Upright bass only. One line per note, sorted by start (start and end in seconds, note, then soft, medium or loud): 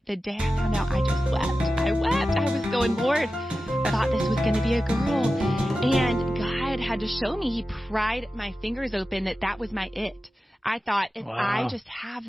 0.39 0.88 F1 medium
0.90 1.39 C2 medium
1.41 2.23 C2 medium
2.28 2.61 G2 medium
2.63 2.79 G2 medium
2.80 3.61 F2 medium
3.66 4.15 C2 loud
4.19 5.00 C2 medium
5.06 5.38 G2 medium
5.40 5.57 G2 medium
5.57 5.88 F2 loud
5.92 10.14 F1 loud